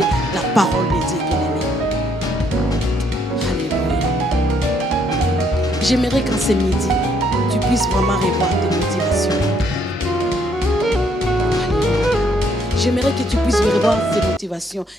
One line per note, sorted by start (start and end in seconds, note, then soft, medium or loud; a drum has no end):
0.00 0.12 G#5 loud
0.00 muted upright bass stroke soft
0.09 0.31 B2 soft
0.09 0.29 B2 loud
0.09 2.48 C#3 medium
0.09 0.32 D#3 soft
0.09 1.29 A#3 medium
0.09 0.32 A#3 soft
0.09 2.48 D#4 medium
0.09 0.30 A#5 medium
0.09 kick medium
0.09 crash medium
0.14 0.32 C#4 soft
0.21 snare soft
0.31 0.42 C#5 medium
0.31 muted upright bass stroke soft
0.31 snare soft
0.41 0.61 B2 medium
0.41 0.70 C#3 medium
0.41 0.62 D#3 medium
0.41 0.62 A#3 medium
0.41 0.62 C#4 medium
0.41 0.61 F#5 medium
0.41 kick soft
0.41 hi-hat pedal medium
0.41 ride medium
0.60 1.28 D#3 soft
0.60 1.29 A#3 soft
0.60 1.29 C#4 medium
0.60 0.72 A#5 medium
0.60 ride soft
0.71 1.00 A#2 medium
0.71 0.91 B2 soft
0.71 0.91 D#3 medium
0.71 0.92 A#3 medium
0.71 0.92 C#4 soft
0.71 0.91 B5 medium
0.71 kick soft
0.71 ride medium
0.90 1.02 A#5 medium
0.90 kick medium
1.01 1.30 D#2 loud
1.01 1.21 B2 medium
1.01 1.21 D#3 medium
1.01 1.22 A#3 medium
1.01 1.22 C#4 medium
1.01 1.20 G#5 medium
1.01 kick soft
1.01 hi-hat pedal medium
1.01 ride medium
1.20 1.31 G5 medium
1.20 ride soft
1.29 1.60 E2 loud
1.29 1.51 A2 soft
1.29 1.77 D#3 medium
1.29 2.50 G3 medium
1.29 1.78 G3 soft
1.29 1.52 G3 soft
1.29 2.49 A3 medium
1.29 1.78 C#4 medium
1.29 1.50 F#5 medium
1.29 kick soft
1.29 ride medium
1.33 1.52 C#4 medium
1.33 1.52 D#4 soft
1.50 1.61 A4 medium
1.61 1.71 B1 medium
1.61 1.82 A2 medium
1.61 1.82 G3 medium
1.61 1.82 C#4 medium
1.61 1.83 D#4 medium
1.61 1.80 C#5 medium
1.61 kick soft
1.61 hi-hat pedal medium
1.61 ride medium
1.71 1.81 A1 medium
1.80 1.91 G1 medium
1.80 2.42 D#5 medium
1.91 2.20 A1 medium
1.91 2.12 A2 medium
1.91 2.12 G3 soft
1.91 2.12 C#4 medium
1.91 2.13 D#4 medium
1.91 kick soft
1.91 ride medium
2.21 2.51 E1 loud
2.21 2.42 A2 medium
2.21 2.42 G3 medium
2.21 2.42 C#4 medium
2.21 2.42 D#4 medium
2.21 kick soft
2.21 snare soft
2.21 hi-hat pedal medium
2.21 ride medium
2.40 kick medium
2.40 ride soft
2.50 2.80 G#1 loud
2.50 2.71 G#2 soft
2.50 4.29 C#3 medium
2.50 2.73 F#3 soft
2.50 2.72 F#3 soft
2.50 3.70 A#3 medium
2.50 2.73 A#3 medium
2.50 3.70 B3 medium
2.50 2.74 B3 soft
2.50 2.72 B3 soft
2.50 2.74 C#4 medium
2.50 3.70 F#4 medium
2.50 kick soft
2.50 ride medium
2.54 2.72 C#4 medium
2.70 snare soft
2.81 3.10 A#1 medium
2.81 3.02 G#2 medium
2.81 3.02 F#3 medium
2.81 3.02 B3 medium
2.81 3.02 C#4 medium
2.81 kick soft
2.81 hi-hat pedal medium
2.81 ride medium
3.00 ride soft
3.11 3.41 G#1 medium
3.11 3.31 G#2 medium
3.11 3.32 F#3 medium
3.11 3.32 B3 medium
3.11 3.33 C#4 medium
3.11 kick soft
3.11 ride medium
3.30 3.40 F#3 soft
3.30 3.40 A#3 soft
3.30 3.41 B3 soft
3.30 3.41 C#4 medium
3.41 3.59 F#1 medium
3.41 3.62 G#2 medium
3.41 3.62 F#3 medium
3.41 3.62 B3 medium
3.41 3.63 C#4 medium
3.41 kick soft
3.41 hi-hat pedal medium
3.41 ride medium
3.60 muted upright bass stroke soft
3.60 ride soft
3.70 4.01 C#2 loud
3.70 3.92 C#3 soft
3.70 4.17 E3 medium
3.70 4.90 E3 medium
3.70 4.30 G#3 medium
3.70 3.92 G#3 soft
3.70 4.31 B3 medium
3.70 4.18 B3 soft
3.70 3.93 B3 soft
3.70 4.18 D#4 medium
3.70 3.90 E5 medium
3.70 kick soft
3.70 ride medium
3.74 3.93 E4 medium
3.89 4.01 F5 medium
3.89 kick medium
4.01 4.31 B1 medium
4.01 4.22 C#3 medium
4.01 4.22 G#3 medium
4.01 4.23 B3 medium
4.01 4.23 E4 medium
4.01 4.21 F#5 medium
4.01 kick soft
4.01 hi-hat pedal medium
4.01 ride medium
4.20 4.31 G#5 medium
4.20 ride soft
4.29 4.61 C2 medium
4.29 4.52 C3 medium
4.29 4.91 D3 medium
4.29 4.54 E3 medium
4.29 4.90 A#3 medium
4.29 4.54 A#3 soft
4.29 4.91 C4 medium
4.29 4.54 D4 medium
4.29 4.31 F#5 soft
4.29 kick soft
4.29 ride medium
4.33 4.52 E3 medium
4.33 4.53 A#3 soft
4.33 4.53 D4 medium
4.33 4.51 G5 medium
4.50 4.61 A#4 medium
4.50 ride medium
4.61 4.79 D2 loud
4.61 4.82 C3 medium
4.61 4.82 E3 medium
4.61 4.82 A#3 medium
4.61 4.83 D4 medium
4.61 4.80 D5 medium
4.61 kick soft
4.61 hi-hat pedal medium
4.61 ride medium
4.79 4.92 G5 medium
4.79 muted upright bass stroke soft
4.79 ride medium
4.90 5.02 D#2 medium
4.90 6.10 B2 medium
4.90 5.12 B2 soft
4.90 5.37 D#3 soft
4.90 6.10 D#3 medium
4.90 5.38 A#3 soft
4.90 6.70 A#3 medium
4.90 5.38 C#4 medium
4.90 6.11 F#4 medium
4.90 5.10 G#5 loud
4.90 kick soft
4.90 ride medium
4.94 5.13 F#3 soft
4.94 5.13 A#3 medium
4.94 5.13 D#4 soft
5.00 5.10 B1 medium
5.09 5.21 A#1 medium
5.09 5.21 G5 medium
5.09 snare medium
5.20 5.51 F2 loud
5.20 5.42 B2 medium
5.20 5.42 F#3 medium
5.20 5.42 A#3 medium
5.20 5.42 D#4 medium
5.20 5.39 F#5 medium
5.20 kick soft
5.20 hi-hat pedal medium
5.20 ride medium
5.38 5.78 D#5 medium
5.38 ride medium
5.51 5.81 D#2 medium
5.51 5.72 B2 medium
5.51 5.72 F#3 medium
5.51 5.72 A#3 medium
5.51 5.73 D#4 medium
5.51 kick soft
5.62 snare soft
5.72 snare soft
5.81 6.11 B1 loud
5.81 6.02 B2 medium
5.81 6.02 F#3 medium
5.81 6.03 A#3 medium
5.81 6.03 D#4 medium
5.81 kick soft
5.81 hi-hat pedal medium
5.81 ride medium
6.10 6.41 A#1 loud
6.10 6.31 A#2 medium
6.10 7.30 C#3 medium
6.10 6.34 C#3 soft
6.10 6.71 G#3 medium
6.10 6.32 G#3 soft
6.10 6.34 G#3 soft
6.10 6.34 C4 medium
6.10 6.32 C#4 medium
6.10 6.71 F4 medium
6.10 6.32 F4 medium
6.10 kick soft
6.10 ride medium
6.30 snare medium
6.41 6.71 C#2 loud
6.41 6.62 A#2 medium
6.41 6.62 G#3 medium
6.41 6.63 C#4 medium
6.41 6.63 F4 medium
6.41 kick soft
6.41 hi-hat pedal medium
6.41 ride medium
6.60 ride medium
6.71 7.01 D#2 medium
6.71 7.18 C#3 medium
6.71 6.92 D#3 medium
6.71 7.31 G3 medium
6.71 7.19 G3 soft
6.71 7.30 B3 medium
6.71 7.19 B3 medium
6.71 6.92 C#4 medium
6.71 7.32 D#4 medium
6.71 6.93 G4 medium
6.71 6.93 B4 medium
6.71 kick soft
6.71 ride medium
6.90 7.01 F#5 loud
6.90 kick medium
6.90 ride medium
7.02 7.31 B1 loud
7.02 7.22 D#3 medium
7.02 7.22 C#4 medium
7.02 7.22 G4 medium
7.02 7.23 B4 medium
7.02 7.21 G5 medium
7.02 kick soft
7.02 hi-hat pedal soft
7.21 7.32 A#5 loud
7.21 ride medium
7.31 7.61 G#1 loud
7.31 7.53 F#3 medium
7.31 7.51 G#3 soft
7.31 7.54 A#3 soft
7.31 8.51 A#3 medium
7.31 8.51 B3 medium
7.31 7.54 B3 medium
7.31 7.52 B3 soft
7.31 8.51 F#4 medium
7.31 7.52 F#4 soft
7.31 9.53 G#4 medium
7.31 7.53 A#4 medium
7.31 7.51 B5 medium
7.31 kick soft
7.31 ride medium
7.50 7.61 D#5 medium
7.62 7.91 A#1 loud
7.62 7.82 G#3 medium
7.62 7.82 B3 medium
7.62 7.83 F#4 medium
7.62 7.83 A#4 medium
7.62 7.81 F#5 medium
7.62 kick soft
7.62 hi-hat pedal medium
7.62 ride medium
7.80 7.91 A#5 medium
7.80 ride medium
7.91 8.21 B1 medium
7.91 8.12 G#3 soft
7.91 8.12 B3 medium
7.91 8.13 F#4 medium
7.91 8.13 A#4 medium
7.91 8.02 B5 medium
7.91 kick soft
7.91 ride medium
8.03 8.12 C#6 medium
8.14 8.23 B5 medium
8.21 8.50 D#2 loud
8.21 8.41 G#3 medium
8.21 8.42 B3 medium
8.21 8.42 F#4 medium
8.21 8.42 A#4 medium
8.21 8.41 A#5 medium
8.21 kick soft
8.21 hi-hat pedal medium
8.21 ride medium
8.32 snare soft
8.40 8.52 F#5 medium
8.40 snare medium
8.40 ride medium
8.50 8.81 F2 medium
8.50 8.71 F3 soft
8.50 9.12 F3 medium
8.50 8.74 G3 medium
8.50 8.72 G#3 soft
8.50 8.74 G#3 soft
8.50 9.11 D#4 medium
8.50 8.72 D#4 soft
8.50 8.75 D#4 medium
8.50 9.12 G4 medium
8.50 8.72 G4 soft
8.50 8.71 F5 medium
8.50 kick soft
8.50 ride medium
8.66 8.68 G4 soft
8.70 8.82 G#4 medium
8.70 snare medium
8.80 9.10 G2 medium
8.80 9.01 F3 medium
8.80 9.01 G#3 medium
8.80 9.01 D#4 medium
8.80 9.02 G4 medium
8.80 9.00 C5 medium
8.80 kick soft
8.80 hi-hat pedal medium
8.80 ride medium
8.99 9.11 D#5 medium
8.99 snare soft
8.99 ride medium
9.09 9.39 E2 medium
9.09 9.30 E3 medium
9.09 9.53 E3 medium
9.09 9.57 F#3 medium
9.09 9.57 G#3 soft
9.09 9.31 G#3 medium
9.09 9.53 D4 medium
9.09 9.58 D4 medium
9.09 9.31 D4 medium
9.09 9.53 F#4 medium
9.09 9.32 F#4 medium
9.09 9.62 D5 medium
9.30 snare medium
9.40 9.58 G#2 loud
9.40 9.61 E3 medium
9.40 9.61 G#3 medium
9.40 9.62 D4 medium
9.40 9.62 F#4 medium
9.40 snare medium
9.40 hi-hat pedal medium
9.60 muted upright bass stroke soft
9.60 kick medium
9.60 crash medium
9.70 10.01 F#2 loud
9.70 9.91 D#3 soft
9.70 10.90 D#3 medium
9.70 10.90 F3 medium
9.70 9.91 F#3 medium
9.70 10.90 C#4 medium
9.70 9.91 C#4 medium
9.70 10.90 F4 medium
9.70 9.92 F4 medium
9.70 kick soft
10.00 10.31 F2 medium
10.00 10.21 D#3 medium
10.00 10.21 F#3 medium
10.00 10.21 C#4 medium
10.00 10.21 F4 medium
10.00 kick soft
10.00 hi-hat pedal medium
10.00 ride medium
10.06 10.54 F4 medium
10.19 10.30 F#3 medium
10.19 10.30 A#3 medium
10.19 10.30 C#4 medium
10.19 10.31 D#4 medium
10.19 10.31 F4 medium
10.19 ride medium
10.30 10.61 D#2 medium
10.30 10.51 D#3 soft
10.30 10.51 F#3 medium
10.30 10.52 C#4 medium
10.30 10.52 F4 medium
10.30 kick soft
10.30 ride medium
10.53 10.67 F#4 medium
10.61 10.79 C#2 loud
10.61 10.82 D#3 medium
10.61 10.82 F#3 medium
10.61 10.82 C#4 medium
10.61 10.82 F4 medium
10.61 kick soft
10.61 hi-hat pedal medium
10.61 ride medium
10.66 10.85 G#4 medium
10.80 10.91 F#3 medium
10.80 10.91 B3 medium
10.80 10.91 C#4 medium
10.80 10.91 D4 medium
10.80 10.92 A4 medium
10.80 10.97 A#4 loud
10.80 muted upright bass stroke soft
10.80 ride medium
10.91 11.09 B1 loud
10.91 11.11 B2 soft
10.91 11.51 D3 medium
10.91 11.51 A3 medium
10.91 11.12 A3 soft
10.91 11.51 B3 medium
10.91 11.12 D4 soft
10.91 12.11 F#4 medium
10.91 11.12 F#4 soft
10.91 kick soft
10.91 ride medium
10.96 11.24 F#4 medium
11.10 muted upright bass stroke soft
11.21 11.51 A1 loud
11.21 11.41 B2 medium
11.21 11.42 A3 medium
11.21 11.42 D4 medium
11.21 11.42 F#4 medium
11.21 kick soft
11.21 hi-hat pedal medium
11.21 ride medium
11.26 11.73 F#4 medium
11.38 11.50 F#3 medium
11.38 11.50 B3 medium
11.38 11.50 D4 medium
11.38 11.51 E4 medium
11.38 11.51 G#4 medium
11.38 ride soft
11.51 11.81 E1 medium
11.51 11.71 E3 medium
11.51 12.12 E3 medium
11.51 11.72 G#3 medium
11.51 13.31 G#3 medium
11.51 11.72 D4 medium
11.51 12.12 D4 medium
11.51 11.73 F#4 medium
11.51 kick soft
11.51 snare soft
11.51 ride medium
11.70 11.86 G#4 loud
11.70 kick medium
11.81 12.11 G#1 loud
11.81 12.02 E3 medium
11.81 12.02 G#3 medium
11.81 12.03 D4 medium
11.81 12.03 F#4 medium
11.81 12.05 A#4 medium
11.81 kick soft
11.81 hi-hat pedal medium
11.81 ride medium
11.92 snare soft
12.01 12.16 B4 loud
12.01 snare medium
12.12 12.41 F#1 loud
12.12 12.32 F#3 soft
12.12 13.31 A#3 medium
12.12 12.32 A#3 soft
12.12 13.31 F4 medium
12.12 12.32 F4 medium
12.12 13.31 G#4 medium
12.12 12.43 G#4 medium
12.12 12.33 G#4 soft
12.12 kick soft
12.12 ride medium
12.41 12.71 A#1 medium
12.41 12.86 F#3 medium
12.41 12.62 F#3 medium
12.41 12.87 A#3 soft
12.41 12.62 A#3 medium
12.41 12.87 C#4 medium
12.41 12.62 F4 medium
12.41 12.87 F4 medium
12.41 12.87 G#4 medium
12.41 12.63 G#4 medium
12.41 kick soft
12.41 hi-hat pedal medium
12.41 ride medium
12.60 ride medium
12.71 13.01 F2 medium
12.71 12.92 F#3 medium
12.71 12.93 A#3 medium
12.71 12.93 F4 medium
12.71 kick soft
12.71 ride medium
12.75 12.93 G#4 medium
13.01 13.31 F#2 loud
13.01 13.22 F#3 medium
13.01 13.22 A#3 medium
13.01 13.22 F4 medium
13.01 13.23 G#4 medium
13.01 kick soft
13.01 hi-hat pedal medium
13.01 ride medium
13.20 ride medium
13.31 13.61 C#2 medium
13.31 13.52 C#3 soft
13.31 13.92 C#3 medium
13.31 13.52 E3 soft
13.31 13.90 E3 medium
13.31 13.92 B3 medium
13.31 13.53 B3 soft
13.31 13.92 D#4 medium
13.31 13.53 D#4 soft
13.31 kick soft
13.31 ride medium
13.36 13.51 E4 medium
13.53 13.67 G#4 loud
13.61 13.91 G#2 medium
13.61 13.82 C#3 medium
13.61 13.78 E3 medium
13.61 13.82 E3 medium
13.61 13.79 B3 medium
13.61 13.82 B3 medium
13.61 13.79 C#4 medium
13.61 13.79 D#4 medium
13.61 13.82 D#4 medium
13.61 13.79 G#4 medium
13.61 13.82 B4 medium
13.61 kick soft
13.61 hi-hat pedal medium
13.61 ride medium
13.73 snare soft
13.81 13.97 D#5 loud
13.81 snare soft
13.81 ride medium
13.90 14.11 F#2 medium
13.90 14.21 F#2 medium
13.90 14.11 E3 medium
13.90 14.37 E3 medium
13.90 14.09 E3 medium
13.90 14.37 G#3 medium
13.90 14.37 A#3 medium
13.90 14.12 A#3 soft
13.90 14.09 A#3 medium
13.90 14.09 C#4 medium
13.90 14.12 D#4 medium
13.90 14.09 D#4 medium
13.90 14.37 E4 medium
13.90 14.10 G#4 medium
13.90 kick soft
13.90 ride medium
13.95 14.37 E5 medium
14.11 snare medium
14.21 14.37 E2 medium
14.21 14.37 F#2 medium
14.21 14.37 E3 medium
14.21 14.37 A#3 medium
14.21 14.37 D#4 medium
14.21 kick soft
14.21 hi-hat pedal medium
14.21 ride medium